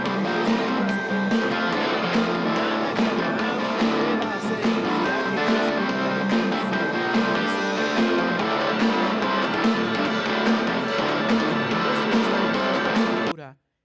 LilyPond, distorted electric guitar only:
\new Staff \with { instrumentName = "Distorted electric guitar" } { \clef bass \time 4/4 \key d \minor \tempo 4 = 144 <c g>16 <c g>16 <bes, f bes>8 <c g c'>8. <c g>8 r16 <c g>8 r16 <c g>16 <f c' f'>8 | <d, a, d>8 <d, a,>16 <f, c f>4 <d, a, d>4 <d, a,>16 <c g>16 <d, a,>16 <f, c>16 <d, a,>16 | <d, a,>16 <d, a,>16 <c g c'>8 <d, a, d>8. <d, a,>8 r16 <d, a,>8 r16 <d, a,>16 <g, d g>8 | <c g c'>8 <c g>16 <d a d'>4 <c g c'>4 <c g>16 <bes, f>16 <c g>16 <d a>16 <c g>16 |
<c g>16 <c g>16 <bes, f bes>8 <c g c'>8 <g d' g'>4 <d a d'>8 <f c' f'>8 <f c'>16 <bes, f>16 | <d, a, d>8. <d, a,>16 <g, d g>8. <d, a,>16 <c g c'>8 <d, a,>16 <d, a,>16 r16 <d, a,>8 <g, d>16 | <d, a,>16 r16 <d, a, d>8. r16 <f, c>16 r8 <d, a, d>8 <d, a,>8 <gis, ees>16 <d, a,>8 | <d, a, d>8. <d, a,>16 <g, d g>8. <d, a,>16 <c g c'>8 <d, a,>16 <d, a,>16 r16 <d, a,>8 <g, d>16 | }